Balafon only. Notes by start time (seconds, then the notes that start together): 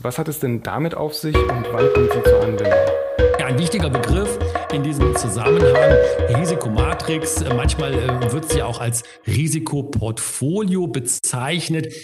1.35 F#4
1.78 G#4 B4
1.95 G#4
2.25 B4
2.65 D#5
2.71 C#5
3.19 B4
5.02 F#4
5.46 G#4
5.62 B4
5.76 D#5
5.82 C#5
5.91 B4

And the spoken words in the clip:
Was hat es denn damit auf sich und wann kommt sie zur Anwendung? Ja, ein wichtiger Begriff in diesem Zusammenhang, Risikomatrix. Manchmal äh, wird sie auch als Risikoportfolio bezeichnet.